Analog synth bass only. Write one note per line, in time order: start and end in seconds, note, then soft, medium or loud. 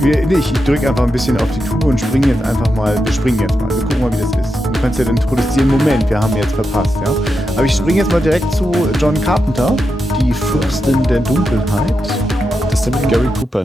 0.03 0.09 A1 medium
0.24 0.30 A1 medium
0.34 0.41 A1 loud
0.45 0.51 A1 medium
0.66 0.72 A1 medium
0.76 0.83 A1 loud
0.87 0.93 A1 medium
1.08 1.14 A1 medium
1.18 1.24 A1 medium
1.29 1.35 A1 medium
1.50 1.56 A1 medium
1.60 1.66 A1 loud
1.71 1.77 A1 medium
1.92 1.98 A1 medium
2.02 2.08 A2 loud
2.13 2.19 A1 medium
2.34 2.40 A2 medium
2.44 2.50 A1 loud
2.55 2.61 E1 loud
2.76 2.82 A1 medium
2.86 2.92 A1 medium
2.97 3.03 A1 medium
3.18 3.24 A1 medium
3.28 3.34 A1 loud
3.39 3.45 A1 medium
3.60 3.66 A1 medium
3.70 3.76 A1 loud
3.81 3.87 A1 medium
4.02 4.08 A1 medium
4.12 4.18 A1 loud
4.23 4.29 A1 medium
4.43 4.50 A1 medium
4.54 4.60 A1 loud
4.64 4.71 A1 medium
4.85 4.92 A1 medium
4.96 5.02 A1 loud
5.06 5.13 A1 medium
5.27 5.34 A1 medium
5.38 5.44 A1 loud
5.48 5.55 A1 medium
5.69 5.76 A1 medium
5.80 5.86 A2 loud
5.90 5.96 A1 medium
6.11 6.17 G#1 medium
6.22 6.28 G#1 loud
6.32 6.38 G#1 medium
6.53 6.59 G#1 medium
6.64 6.70 G#1 loud
6.74 6.80 G#1 medium
6.95 7.01 G#1 medium
7.06 7.12 G#1 loud
7.16 7.22 G#1 medium
7.37 7.43 G#1 medium
7.48 7.54 G#1 loud
7.58 7.64 G#1 medium
7.79 7.85 G#1 medium
7.90 7.96 G#1 medium
8.00 8.06 G#1 loud
8.21 8.27 G#1 medium
8.32 8.38 G#1 loud
8.42 8.48 G#1 medium
8.63 8.69 G#1 medium
8.74 8.80 G#2 loud
8.84 8.90 G#1 loud
9.05 9.11 G#2 medium
9.16 9.22 G#1 loud
9.26 9.32 F#1 medium
9.47 9.53 G#1 medium
9.57 9.64 G#1 loud
9.68 9.74 G#1 medium
9.89 9.95 G#1 medium
9.99 10.06 G#1 loud
10.10 10.16 G#1 medium
10.31 10.37 G#1 medium
10.41 10.48 G#1 loud
10.52 10.58 G#1 medium
10.73 10.79 G#1 medium
10.83 10.90 G#1 loud
10.94 11.00 G#1 medium
11.15 11.21 G#1 medium
11.25 11.31 G#1 loud
11.36 11.42 G#1 medium
11.57 11.63 G#1 medium
11.67 11.73 G#1 loud
11.78 11.84 G#1 medium
11.99 12.05 G#1 medium
12.09 12.15 G#2 loud
12.20 12.26 G#1 medium
12.41 12.47 G#2 medium
12.51 12.57 G#1 loud
12.62 12.68 F#1 medium
12.83 12.89 A1 medium
12.93 12.99 A1 medium
13.04 13.10 A1 medium
13.25 13.31 A1 medium
13.35 13.41 A1 loud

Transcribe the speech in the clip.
wir, nee, ich, ich drücke einfach ein bisschen auf die Tube und springe jetzt einfach mal, wir springen jetzt mal, wir gucken mal, wie das ist. Und du kannst ja dann protestieren, Moment, wir haben jetzt verpasst, ja. Aber ich springe jetzt mal direkt zu John Carpenter, die Fürstin ja. der Dunkelheit. Das ist der mit Gary Cooper,